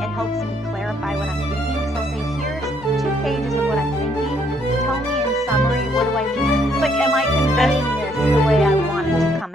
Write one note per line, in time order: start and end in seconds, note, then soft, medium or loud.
0.00 0.16 G#1 medium
0.00 0.16 G#2 medium
0.00 0.17 F4 medium
0.17 1.07 A1 medium
0.17 1.07 A2 medium
0.17 0.40 E4 medium
0.17 0.39 E5 medium
0.17 0.27 E5 medium
0.40 0.48 D4 medium
0.40 0.63 D5 medium
0.40 0.62 D5 medium
0.63 0.74 E4 medium
0.63 0.74 E5 medium
0.74 0.79 F4 medium
0.74 0.85 F5 medium
0.74 0.85 F5 soft
0.85 0.96 D4 medium
0.85 0.96 D5 medium
0.96 1.08 E4 medium
0.96 1.07 E5 soft
0.96 1.08 E5 soft
1.07 2.81 D2 medium
1.07 2.81 D3 medium
1.07 1.18 D5 medium
1.07 1.18 D6 medium
1.17 1.41 E5 medium
1.17 1.40 E6 medium
1.40 1.52 D5 medium
1.40 1.51 D6 medium
1.50 1.74 F5 medium
1.50 1.73 F6 medium
1.73 1.82 D5 medium
1.73 1.81 D6 medium
1.73 1.96 D6 medium
1.95 2.05 E5 medium
1.95 2.03 E6 medium
1.95 2.17 E6 medium
2.17 2.27 D5 medium
2.17 2.25 D6 medium
2.17 2.40 D6 medium
2.40 2.49 C5 medium
2.40 2.48 C6 medium
2.40 2.63 C6 medium
2.61 2.71 B4 medium
2.61 2.83 B5 medium
2.61 2.85 B5 medium
2.84 3.71 C#2 medium
2.84 3.70 C#3 medium
2.84 3.06 A4 medium
2.84 3.06 A5 medium
2.84 3.07 A5 medium
3.05 3.29 G4 medium
3.05 3.27 G5 medium
3.05 3.28 G5 medium
3.27 3.50 A4 medium
3.27 3.49 A5 medium
3.27 3.37 A5 medium
3.49 3.72 A#4 medium
3.49 3.72 A#5 medium
3.71 4.61 D2 medium
3.71 4.61 D3 medium
3.71 3.80 A4 medium
3.71 3.93 A5 medium
3.71 3.94 A5 medium
3.93 4.16 G4 medium
3.93 4.01 G5 medium
3.93 4.02 G5 medium
4.15 4.27 A4 medium
4.15 4.20 A5 medium
4.15 4.27 A5 medium
4.26 4.38 B4 medium
4.26 4.38 B5 medium
4.37 4.43 G4 medium
4.37 4.42 G5 medium
4.37 4.49 G5 medium
4.48 4.56 A4 medium
4.48 4.60 A5 medium
4.59 4.97 B1 medium
4.59 4.97 B2 medium
4.59 4.72 B4 medium
4.59 4.71 B5 medium
4.70 4.94 C5 medium
4.70 4.93 C6 medium
4.70 4.79 C6 medium
4.92 5.05 B4 medium
4.92 4.96 B5 medium
4.92 4.97 B5 medium
5.03 5.26 D5 loud
5.03 5.11 D6 medium
5.03 5.12 D6 medium
5.25 5.48 B4 loud
5.25 5.33 B5 medium
5.25 5.48 B5 medium
5.47 5.85 C2 medium
5.47 5.85 C3 medium
5.47 5.70 C5 loud
5.47 5.55 C6 loud
5.47 5.56 C6 medium
5.70 5.78 B4 medium
5.70 5.91 B5 medium
5.70 5.92 B5 medium
5.91 6.03 C5 medium
5.91 6.03 C6 medium
6.02 6.26 A4 medium
6.02 6.25 A5 medium
6.02 6.24 A5 medium
6.24 6.37 B4 medium
6.24 6.36 B5 medium
6.35 6.74 C#2 medium
6.35 6.73 C#3 loud
6.35 6.47 C#5 loud
6.35 6.47 C#6 medium
6.46 6.56 D5 loud
6.46 6.54 D6 medium
6.46 6.70 D6 medium
6.70 6.82 C#5 medium
6.70 6.81 C#6 medium
6.81 7.25 E5 loud
6.81 7.25 E6 medium
6.81 7.26 E6 medium
7.25 7.63 D2 medium
7.25 7.62 D3 medium
7.25 7.48 D5 loud
7.25 7.47 D6 loud
7.48 7.70 C5 loud
7.48 7.56 C6 medium
7.48 7.69 C6 medium
7.70 7.81 D5 loud
7.70 7.81 D6 loud
7.70 7.75 D6 medium
7.81 8.04 B4 medium
7.81 8.03 B5 medium
7.81 8.04 B5 medium
8.03 8.15 A4 medium
8.03 8.15 A5 medium
8.03 8.08 A5 medium
8.15 8.53 D2 medium
8.15 8.52 D3 loud
8.15 8.37 B4 loud
8.15 8.23 B5 loud
8.15 8.37 B5 loud
8.37 8.60 A4 loud
8.37 8.59 A5 medium
8.37 8.60 A5 medium
8.59 8.82 G4 loud
8.59 8.67 G5 medium
8.59 8.81 G5 medium
8.82 9.05 F4 loud
8.82 9.04 F5 medium
8.82 8.90 F5 medium
9.04 9.42 E1 medium
9.04 9.43 E2 medium
9.04 9.38 E4 medium
9.04 9.38 E5 medium
9.38 9.43 D5 medium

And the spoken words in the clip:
it helps me clarify what I'm thinking because I'll say, "Here's two pages of what I'm thinking. Tell me in summary, what do I mean? Like, am I conveying this the way I want it to uh-huh. come